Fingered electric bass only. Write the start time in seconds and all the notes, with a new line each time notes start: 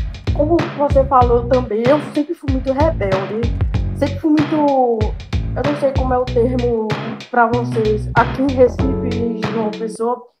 0.27 A1
0.90 C#2
1.21 B1
2.80 A1
3.43 F#1
3.74 F#1
5.33 A1
5.95 C#2
6.27 B1
7.53 B2
7.85 B1
8.16 B1
8.48 F#1
8.66 E1
8.79 F#1